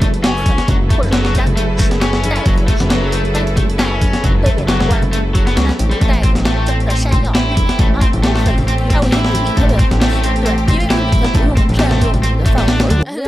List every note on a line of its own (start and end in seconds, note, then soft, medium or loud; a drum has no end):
0.00 0.48 F#1 loud
0.00 5.75 F#3 medium
0.00 0.06 A3 medium
0.00 5.76 E4 medium
0.00 5.76 G#4 medium
0.00 5.75 A4 medium
0.00 5.76 B4 medium
0.00 kick medium
0.00 closed hi-hat medium
0.00 low conga medium
0.14 closed hi-hat soft
0.24 0.67 C#4 loud
0.24 snare loud
0.24 closed hi-hat medium
0.24 closed hi-hat soft
0.46 0.60 C#2 medium
0.46 kick loud
0.46 closed hi-hat medium
0.46 high conga medium
0.58 snare soft
0.58 closed hi-hat soft
0.68 0.95 F#1 loud
0.68 0.75 F#3 medium
0.68 kick loud
0.68 closed hi-hat medium
0.68 closed hi-hat soft
0.68 low conga medium
0.90 0.95 A3 medium
0.90 kick loud
0.90 closed hi-hat medium
1.02 2.40 F#1 medium
1.02 closed hi-hat soft
1.02 high conga medium
1.13 1.23 F#3 loud
1.13 snare loud
1.13 closed hi-hat medium
1.13 closed hi-hat soft
1.24 1.34 F#3 loud
1.24 snare medium
1.35 1.42 A3 medium
1.35 kick medium
1.35 closed hi-hat medium
1.46 closed hi-hat soft
1.46 low conga medium
1.57 1.61 A3 medium
1.57 closed hi-hat medium
1.57 closed hi-hat soft
1.79 1.84 A3 medium
1.79 kick medium
1.79 closed hi-hat medium
1.91 snare soft
1.91 closed hi-hat soft
2.01 2.45 C#4 loud
2.01 snare loud
2.01 closed hi-hat medium
2.01 closed hi-hat soft
2.13 snare medium
2.24 closed hi-hat medium
2.24 high conga medium
2.36 closed hi-hat soft
2.46 2.73 F#1 loud
2.46 2.53 F#3 medium
2.46 kick loud
2.46 closed hi-hat medium
2.46 closed hi-hat soft
2.58 closed hi-hat soft
2.68 2.72 A3 medium
2.68 kick medium
2.68 closed hi-hat medium
2.80 4.17 F#1 medium
2.80 snare soft
2.80 closed hi-hat soft
2.80 high conga medium
2.90 3.01 F#3 loud
2.90 snare loud
2.90 closed hi-hat medium
2.90 closed hi-hat soft
3.02 3.12 F#3 loud
3.12 3.20 A3 medium
3.12 closed hi-hat medium
3.25 closed hi-hat soft
3.35 3.39 A3 medium
3.35 closed hi-hat medium
3.35 closed hi-hat soft
3.47 closed hi-hat soft
3.56 3.61 A3 medium
3.56 kick medium
3.56 closed hi-hat medium
3.56 low conga medium
3.70 closed hi-hat soft
3.79 4.23 C#4 loud
3.79 snare loud
3.79 closed hi-hat medium
3.79 closed hi-hat soft
4.01 kick loud
4.01 closed hi-hat medium
4.01 high conga medium
4.13 snare soft
4.13 closed hi-hat soft
4.24 4.51 F#1 loud
4.24 4.31 F#3 medium
4.24 kick loud
4.24 closed hi-hat loud
4.24 closed hi-hat soft
4.24 low conga medium
4.46 4.50 A3 medium
4.46 kick loud
4.46 closed hi-hat medium
4.46 high conga medium
4.58 5.56 F#1 medium
4.58 closed hi-hat soft
4.58 high conga medium
4.68 4.79 F#3 loud
4.68 snare loud
4.68 closed hi-hat medium
4.68 closed hi-hat soft
4.80 4.89 F#3 loud
4.80 snare medium
4.80 low conga medium
4.90 4.97 A3 medium
4.90 kick medium
4.90 closed hi-hat medium
5.02 closed hi-hat soft
5.02 low conga medium
5.13 5.17 A3 medium
5.13 closed hi-hat soft
5.13 closed hi-hat medium
5.35 5.42 F#3 medium
5.35 kick medium
5.35 closed hi-hat medium
5.46 5.53 B3 medium
5.46 snare soft
5.46 closed hi-hat soft
5.57 5.71 C#2 medium
5.57 5.64 F#3 loud
5.57 snare loud
5.57 closed hi-hat medium
5.57 closed hi-hat soft
5.69 snare medium
5.79 5.94 A1 medium
5.79 13.03 A3 medium
5.79 13.03 C4 medium
5.79 13.03 G4 medium
5.79 closed hi-hat medium
5.79 high conga medium
5.91 6.00 G3 medium
5.91 closed hi-hat soft
6.01 7.58 A1 loud
6.01 6.09 A3 medium
6.01 kick loud
6.01 closed hi-hat medium
6.01 closed hi-hat soft
6.13 closed hi-hat soft
6.23 6.28 C4 medium
6.23 kick loud
6.23 closed hi-hat medium
6.35 snare soft
6.35 closed hi-hat soft
6.35 high conga medium
6.45 6.57 A3 loud
6.45 snare loud
6.45 closed hi-hat medium
6.45 closed hi-hat soft
6.58 6.67 A3 loud
6.68 6.75 C4 medium
6.68 closed hi-hat medium
6.80 closed hi-hat soft
6.90 6.95 C4 medium
6.90 closed hi-hat medium
6.90 closed hi-hat soft
7.02 closed hi-hat soft
7.12 7.17 C4 medium
7.12 kick medium
7.12 closed hi-hat medium
7.12 low conga medium
7.25 closed hi-hat soft
7.35 7.78 E4 loud
7.35 snare loud
7.35 closed hi-hat medium
7.35 closed hi-hat soft
7.57 7.71 E1 medium
7.57 kick medium
7.57 closed hi-hat medium
7.57 high conga medium
7.69 snare soft
7.69 closed hi-hat soft
7.79 8.06 A1 loud
7.79 7.87 A3 medium
7.79 kick loud
7.79 closed hi-hat medium
7.79 closed hi-hat soft
7.79 low conga medium
8.01 8.06 C4 medium
8.01 kick medium
8.01 closed hi-hat medium
8.13 9.51 A1 medium
8.13 closed hi-hat soft
8.13 high conga medium
8.23 8.34 A3 loud
8.23 snare loud
8.23 closed hi-hat medium
8.23 closed hi-hat soft
8.35 8.45 A3 loud
8.35 snare medium
8.46 8.53 C4 medium
8.46 kick medium
8.46 closed hi-hat medium
8.58 closed hi-hat soft
8.58 low conga medium
8.68 8.72 C4 medium
8.68 closed hi-hat medium
8.68 closed hi-hat soft
8.90 8.95 C4 medium
8.90 kick medium
8.90 closed hi-hat medium
9.02 snare soft
9.02 closed hi-hat soft
9.12 9.56 E4 medium
9.12 snare loud
9.12 closed hi-hat medium
9.12 closed hi-hat soft
9.25 snare medium
9.34 closed hi-hat medium
9.34 high conga medium
9.47 closed hi-hat soft
9.57 9.84 A1 loud
9.57 9.64 A3 medium
9.57 kick loud
9.57 closed hi-hat soft
9.57 closed hi-hat medium
9.69 closed hi-hat soft
9.79 9.84 C4 medium
9.79 kick loud
9.79 closed hi-hat medium
9.91 11.28 A1 medium
9.91 snare soft
9.91 closed hi-hat soft
9.91 high conga medium
10.01 10.12 A3 loud
10.01 snare loud
10.01 closed hi-hat medium
10.01 closed hi-hat soft
10.14 10.23 A3 loud
10.23 10.31 C4 medium
10.23 closed hi-hat medium
10.36 closed hi-hat soft
10.46 10.50 C4 medium
10.46 closed hi-hat medium
10.46 closed hi-hat soft
10.58 closed hi-hat soft
10.68 10.73 C4 medium
10.68 kick medium
10.68 closed hi-hat medium
10.68 low conga medium
10.80 closed hi-hat soft
10.90 11.34 E4 loud
10.90 snare loud
10.90 closed hi-hat medium
10.90 closed hi-hat soft
11.12 kick loud
11.12 closed hi-hat medium
11.12 high conga medium
11.25 snare medium
11.25 closed hi-hat soft
11.34 11.62 A1 medium
11.34 11.42 A3 medium
11.34 kick loud
11.34 closed hi-hat loud
11.34 closed hi-hat soft
11.34 low conga medium
11.57 11.61 C4 medium
11.57 kick loud
11.57 closed hi-hat medium
11.57 high conga medium
11.69 12.90 A1 medium
11.69 closed hi-hat soft
11.69 high conga medium
11.79 11.90 A3 loud
11.79 snare loud
11.79 closed hi-hat medium
11.79 closed hi-hat soft
11.91 12.00 A3 loud
11.91 snare medium
11.91 low conga medium
12.01 12.09 C4 medium
12.01 kick medium
12.01 closed hi-hat medium
12.13 closed hi-hat soft
12.13 low conga medium
12.23 12.28 C4 medium
12.23 closed hi-hat medium
12.23 closed hi-hat soft
12.46 12.50 A3 medium
12.46 kick loud
12.46 closed hi-hat medium
12.57 12.67 A3 medium
12.57 snare soft
12.57 closed hi-hat soft
12.68 12.79 D4 loud
12.68 snare loud
12.68 closed hi-hat medium
12.68 closed hi-hat soft
12.80 snare loud
12.80 closed hi-hat medium
12.90 13.03 D2 medium
12.90 13.01 D4 medium
12.90 closed hi-hat medium
12.90 high conga medium